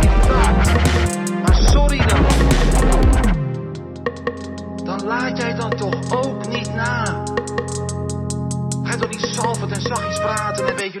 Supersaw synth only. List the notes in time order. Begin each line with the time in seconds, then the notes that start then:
0.03 G3 G4
0.65 F3 F4
2.10 C#3 C#4
2.72 C3 C4
9.96 D#5
10.58 C5